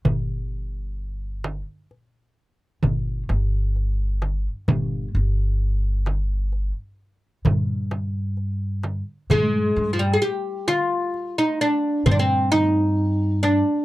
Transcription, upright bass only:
X:1
M:10/8
L:1/8
Q:1/4=65
K:none
V:1 name="Upright bass" clef=bass
G,,,4 z2 G,,, G,,,3 | G,,, G,,,4 z G,,4 | G,, G,, z4 G,,4 |]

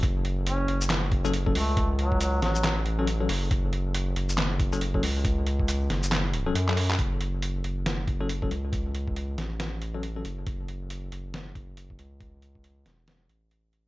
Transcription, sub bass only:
X:1
M:4/4
L:1/8
Q:"Swing 16ths" 1/4=138
K:F#m
V:1 name="Sub bass" clef=bass
F,,,3 F,,,4 C,,- | C,,3 A,,,4 F,,, | F,,,3 F,,,4 C,,- | C,,3 F,,,3 F,,2 |
F,,,3 F,,,4 C,,- | C,,3 A,,,4 F,,, | F,,,3 F,,,4 C,,- | C,,3 E,,,2 A,,,3 |]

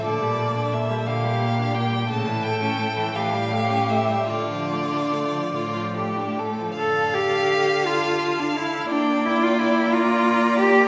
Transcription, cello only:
X:1
M:6/8
L:1/16
Q:3/8=57
K:Dm
V:1 name="Cello"
B,,6 B,,6 | A,,6 A,,6 | D,6 A,,6 | A2 G4 F3 D E2 |
D2 E F E2 F4 G2 |]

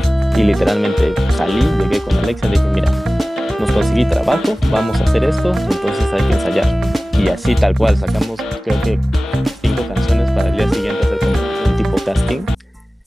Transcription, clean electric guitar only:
X:1
M:4/4
L:1/16
Q:"Swing 16ths" 1/4=96
K:Cmix
V:1 name="Clean electric guitar"
z2 G, B, z C z C B, z2 G, z2 B, B, | z2 G, B, z C z C B, z2 G, z2 B, B, | z2 G, B, z C z C B, z2 G, z2 B, B, | z2 G, B, z C z C B, z2 G, z2 B, B, |
z2 G, B, z C z C B, z2 G, z2 B, B, |]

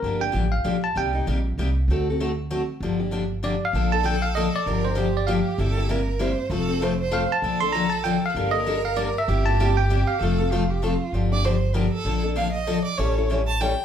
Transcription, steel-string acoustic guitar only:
X:1
M:3/4
L:1/8
Q:"Swing" 1/4=194
K:Gm
V:1 name="Steel-string acoustic guitar"
[D,F,B,DG] [B,DG] [D,F,B,DG] z [D,F,B,DG] z | [C,G,B,EG] [B,EG] [C,G,B,EG] z [C,G,B,EG] z | [D,A,C^FA] [CFA] [D,A,CFA] z [D,A,CFA] z | [D,F,B,DG] [B,DG] [D,F,B,DG] z [D,F,B,DG] z |
[K:Bb] [D,F,B,DA] [B,DA] [D,F,B,DA] z [D,F,B,DA] z | [D,F,B,DG] [B,DG] [D,F,B,DG] z [D,F,B,DG] z | [C,G,B,=EG] [B,EG] [C,G,B,EG] z [C,G,B,EG] z | [F,A,CFA] [CFA] [F,A,CFA] z [F,A,CFA] z |
[D,F,B,DA] [B,DA] [D,F,B,DA] z [D,F,B,DA] z | [D,G,B,DA] [B,DA] [D,G,B,DA] z [D,G,B,DA] z | [C,G,B,=EG] [B,EG] [C,G,B,EG] z [C,G,B,EG] z | [F,A,CFA] [CFA] [F,A,CFA] z [F,A,CFA] z |
[K:Gm] [D,F,B,DG] [B,DG] [D,F,B,DG] z [D,F,B,DG] z | [D,F,B,DA] [B,DA] [D,F,B,DA] z [D,F,B,DA] z | [=E,G,^C=EA] [CEA] [E,G,CEA] z [E,G,CEA] z |]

